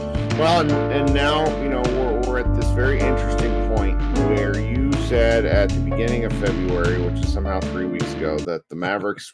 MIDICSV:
0, 0, Header, 1, 5, 480
1, 0, Start_track
1, 0, Tempo, 769231
1, 671, Time_signature, 4, 2, 24, 8
1, 5272, End_track
2, 0, Start_track
2, 0, Title_t, "Upright piano"
2, 0, Program_c, 0, 0
2, 0, Note_on_c, 0, 60, 80
2, 0, Note_on_c, 0, 62, 77
2, 0, Note_on_c, 0, 65, 76
2, 0, Note_on_c, 0, 69, 93
2, 396, Note_off_c, 0, 60, 0
2, 402, Note_off_c, 0, 62, 0
2, 408, Note_off_c, 0, 65, 0
2, 416, Note_off_c, 0, 69, 0
2, 428, Note_on_c, 0, 62, 74
2, 441, Note_on_c, 0, 65, 71
2, 453, Note_on_c, 0, 69, 87
2, 1845, Note_off_c, 0, 62, 0
2, 1851, Note_off_c, 0, 65, 0
2, 1857, Note_off_c, 0, 69, 0
2, 1869, Note_on_c, 0, 62, 79
2, 1881, Note_on_c, 0, 65, 78
2, 1893, Note_on_c, 0, 69, 90
2, 2578, Note_off_c, 0, 62, 0
2, 2580, Note_on_c, 0, 59, 81
2, 2583, Note_off_c, 0, 65, 0
2, 2589, Note_on_c, 0, 61, 75
2, 2590, Note_off_c, 0, 69, 0
2, 2596, Note_on_c, 0, 64, 75
2, 2601, Note_on_c, 0, 68, 89
2, 2763, Note_off_c, 0, 59, 0
2, 2767, Note_off_c, 0, 61, 0
2, 2770, Note_off_c, 0, 64, 0
2, 2773, Note_off_c, 0, 68, 0
2, 5272, End_track
3, 0, Start_track
3, 0, Title_t, "Felt piano"
3, 0, Program_c, 1, 0
3, 0, Control_c, 1, 64, 127
3, 0, Note_on_c, 1, 57, 101
3, 0, Note_on_c, 1, 62, 76
3, 0, Note_on_c, 1, 65, 97
3, 0, Note_on_c, 1, 74, 91
3, 72, Note_off_c, 1, 57, 0
3, 88, Note_off_c, 1, 62, 0
3, 88, Note_on_c, 1, 62, 76
3, 182, Note_off_c, 1, 62, 0
3, 192, Note_off_c, 1, 65, 0
3, 192, Note_on_c, 1, 65, 99
3, 313, Note_off_c, 1, 65, 0
3, 328, Note_on_c, 1, 62, 70
3, 422, Note_off_c, 1, 62, 0
3, 435, Note_on_c, 1, 62, 73
3, 559, Note_off_c, 1, 62, 0
3, 569, Note_on_c, 1, 62, 96
3, 662, Note_off_c, 1, 62, 0
3, 672, Note_on_c, 1, 62, 73
3, 679, Control_c, 1, 64, 0
3, 683, Note_off_c, 1, 74, 0
3, 800, Note_off_c, 1, 62, 0
3, 800, Control_c, 1, 64, 127
3, 806, Note_on_c, 1, 74, 95
3, 900, Note_off_c, 1, 74, 0
3, 913, Note_on_c, 1, 57, 95
3, 1034, Note_off_c, 1, 57, 0
3, 1047, Note_on_c, 1, 62, 68
3, 1141, Note_off_c, 1, 62, 0
3, 1154, Note_on_c, 1, 65, 99
3, 1274, Note_off_c, 1, 65, 0
3, 1285, Note_on_c, 1, 62, 73
3, 1379, Note_off_c, 1, 62, 0
3, 1389, Note_on_c, 1, 62, 71
3, 1515, Note_off_c, 1, 62, 0
3, 1524, Note_on_c, 1, 62, 99
3, 1620, Note_off_c, 1, 62, 0
3, 1634, Note_on_c, 1, 62, 76
3, 1761, Note_off_c, 1, 62, 0
3, 1769, Note_on_c, 1, 74, 94
3, 1862, Note_off_c, 1, 74, 0
3, 1874, Note_on_c, 1, 57, 97
3, 1994, Note_off_c, 1, 57, 0
3, 2010, Note_on_c, 1, 62, 74
3, 2103, Note_off_c, 1, 62, 0
3, 2116, Note_on_c, 1, 65, 95
3, 2235, Note_off_c, 1, 65, 0
3, 2251, Note_on_c, 1, 62, 74
3, 2343, Note_off_c, 1, 62, 0
3, 2356, Note_on_c, 1, 62, 70
3, 2481, Note_off_c, 1, 62, 0
3, 2491, Note_on_c, 1, 62, 89
3, 2583, Note_off_c, 1, 62, 0
3, 2596, Note_on_c, 1, 61, 68
3, 2599, Control_c, 1, 64, 0
3, 2718, Control_c, 1, 64, 127
3, 2722, Note_off_c, 1, 61, 0
3, 2728, Note_on_c, 1, 73, 97
3, 2821, Note_off_c, 1, 73, 0
3, 2831, Note_on_c, 1, 57, 93
3, 2953, Note_off_c, 1, 57, 0
3, 2969, Note_on_c, 1, 61, 71
3, 3062, Note_off_c, 1, 61, 0
3, 3071, Note_on_c, 1, 64, 101
3, 3193, Note_off_c, 1, 64, 0
3, 3207, Note_on_c, 1, 61, 70
3, 3300, Note_off_c, 1, 61, 0
3, 3309, Note_on_c, 1, 61, 74
3, 3439, Note_off_c, 1, 61, 0
3, 3448, Note_on_c, 1, 61, 101
3, 3542, Note_off_c, 1, 61, 0
3, 3557, Note_on_c, 1, 61, 71
3, 3682, Note_off_c, 1, 61, 0
3, 3690, Note_on_c, 1, 73, 97
3, 3783, Note_off_c, 1, 73, 0
3, 3796, Note_on_c, 1, 57, 97
3, 3915, Note_off_c, 1, 57, 0
3, 3928, Note_on_c, 1, 61, 77
3, 4021, Note_off_c, 1, 61, 0
3, 4031, Note_on_c, 1, 64, 95
3, 4153, Note_off_c, 1, 64, 0
3, 4169, Note_on_c, 1, 61, 69
3, 4262, Note_off_c, 1, 61, 0
3, 4276, Note_on_c, 1, 61, 69
3, 4399, Note_off_c, 1, 61, 0
3, 4408, Note_on_c, 1, 61, 89
3, 4502, Note_off_c, 1, 61, 0
3, 4515, Note_on_c, 1, 62, 74
3, 4520, Control_c, 1, 64, 0
3, 4632, Control_c, 1, 64, 127
3, 4642, Note_off_c, 1, 62, 0
3, 4650, Note_on_c, 1, 74, 92
3, 4743, Note_off_c, 1, 74, 0
3, 4754, Note_on_c, 1, 57, 95
3, 4874, Note_off_c, 1, 57, 0
3, 4890, Note_on_c, 1, 62, 70
3, 4982, Note_off_c, 1, 62, 0
3, 4993, Note_on_c, 1, 65, 98
3, 5114, Note_off_c, 1, 65, 0
3, 5128, Note_on_c, 1, 62, 66
3, 5222, Note_off_c, 1, 62, 0
3, 5233, Note_on_c, 1, 62, 73
3, 5272, Note_off_c, 1, 62, 0
3, 5272, End_track
4, 0, Start_track
4, 0, Title_t, "Upright bass"
4, 0, Program_c, 2, 32
4, 91, Note_on_c, 2, 33, 81
4, 653, Note_off_c, 2, 33, 0
4, 673, Note_on_c, 2, 31, 86
4, 1501, Note_off_c, 2, 31, 0
4, 1532, Note_on_c, 2, 31, 76
4, 1622, Note_off_c, 2, 31, 0
4, 1635, Note_on_c, 2, 31, 87
4, 2573, Note_off_c, 2, 31, 0
4, 2597, Note_on_c, 2, 33, 83
4, 3423, Note_off_c, 2, 33, 0
4, 3447, Note_on_c, 2, 33, 75
4, 3539, Note_off_c, 2, 33, 0
4, 3556, Note_on_c, 2, 28, 85
4, 4274, Note_off_c, 2, 28, 0
4, 4274, Note_on_c, 2, 33, 95
4, 4487, Note_off_c, 2, 33, 0
4, 4512, Note_on_c, 2, 38, 81
4, 5272, Note_off_c, 2, 38, 0
4, 5272, End_track
5, 0, Start_track
5, 0, Title_t, "Drums"
5, 92, Note_on_c, 9, 38, 49
5, 155, Note_off_c, 9, 38, 0
5, 189, Note_on_c, 9, 42, 85
5, 195, Note_on_c, 9, 38, 119
5, 251, Note_off_c, 9, 42, 0
5, 257, Note_off_c, 9, 38, 0
5, 333, Note_on_c, 9, 38, 56
5, 395, Note_off_c, 9, 38, 0
5, 431, Note_on_c, 9, 42, 65
5, 437, Note_on_c, 9, 38, 53
5, 494, Note_off_c, 9, 42, 0
5, 500, Note_off_c, 9, 38, 0
5, 670, Note_on_c, 9, 42, 78
5, 672, Note_on_c, 9, 36, 105
5, 733, Note_off_c, 9, 42, 0
5, 734, Note_off_c, 9, 36, 0
5, 911, Note_on_c, 9, 42, 64
5, 917, Note_on_c, 9, 38, 40
5, 973, Note_off_c, 9, 42, 0
5, 979, Note_off_c, 9, 38, 0
5, 1150, Note_on_c, 9, 42, 85
5, 1157, Note_on_c, 9, 38, 110
5, 1213, Note_off_c, 9, 42, 0
5, 1219, Note_off_c, 9, 38, 0
5, 1393, Note_on_c, 9, 42, 61
5, 1455, Note_off_c, 9, 42, 0
5, 1633, Note_on_c, 9, 36, 99
5, 1633, Note_on_c, 9, 42, 84
5, 1695, Note_off_c, 9, 36, 0
5, 1695, Note_off_c, 9, 42, 0
5, 1774, Note_on_c, 9, 38, 36
5, 1837, Note_off_c, 9, 38, 0
5, 1873, Note_on_c, 9, 42, 69
5, 1935, Note_off_c, 9, 42, 0
5, 2111, Note_on_c, 9, 42, 89
5, 2117, Note_on_c, 9, 38, 110
5, 2173, Note_off_c, 9, 42, 0
5, 2180, Note_off_c, 9, 38, 0
5, 2352, Note_on_c, 9, 36, 92
5, 2353, Note_on_c, 9, 42, 66
5, 2415, Note_off_c, 9, 36, 0
5, 2415, Note_off_c, 9, 42, 0
5, 2494, Note_on_c, 9, 38, 34
5, 2557, Note_off_c, 9, 38, 0
5, 2594, Note_on_c, 9, 42, 81
5, 2656, Note_off_c, 9, 42, 0
5, 2728, Note_on_c, 9, 42, 40
5, 2790, Note_off_c, 9, 42, 0
5, 2832, Note_on_c, 9, 42, 65
5, 2895, Note_off_c, 9, 42, 0
5, 2967, Note_on_c, 9, 36, 81
5, 3029, Note_off_c, 9, 36, 0
5, 3072, Note_on_c, 9, 42, 85
5, 3079, Note_on_c, 9, 38, 111
5, 3135, Note_off_c, 9, 42, 0
5, 3141, Note_off_c, 9, 38, 0
5, 3207, Note_on_c, 9, 36, 94
5, 3270, Note_off_c, 9, 36, 0
5, 3314, Note_on_c, 9, 42, 66
5, 3376, Note_off_c, 9, 42, 0
5, 3447, Note_on_c, 9, 36, 84
5, 3509, Note_off_c, 9, 36, 0
5, 3552, Note_on_c, 9, 42, 81
5, 3615, Note_off_c, 9, 42, 0
5, 3792, Note_on_c, 9, 42, 64
5, 3854, Note_off_c, 9, 42, 0
5, 3934, Note_on_c, 9, 38, 48
5, 3996, Note_off_c, 9, 38, 0
5, 4033, Note_on_c, 9, 42, 74
5, 4039, Note_on_c, 9, 38, 98
5, 4096, Note_off_c, 9, 42, 0
5, 4102, Note_off_c, 9, 38, 0
5, 4172, Note_on_c, 9, 38, 53
5, 4234, Note_off_c, 9, 38, 0
5, 4270, Note_on_c, 9, 42, 77
5, 4277, Note_on_c, 9, 38, 108
5, 4333, Note_off_c, 9, 42, 0
5, 4339, Note_off_c, 9, 38, 0
5, 4511, Note_on_c, 9, 42, 84
5, 4512, Note_on_c, 9, 36, 102
5, 4573, Note_off_c, 9, 42, 0
5, 4574, Note_off_c, 9, 36, 0
5, 4753, Note_on_c, 9, 42, 66
5, 4759, Note_on_c, 9, 38, 38
5, 4815, Note_off_c, 9, 42, 0
5, 4822, Note_off_c, 9, 38, 0
5, 4990, Note_on_c, 9, 42, 84
5, 4997, Note_on_c, 9, 38, 114
5, 5053, Note_off_c, 9, 42, 0
5, 5059, Note_off_c, 9, 38, 0
5, 5232, Note_on_c, 9, 42, 61
5, 5272, Note_off_c, 9, 42, 0
5, 5272, End_track
0, 0, End_of_file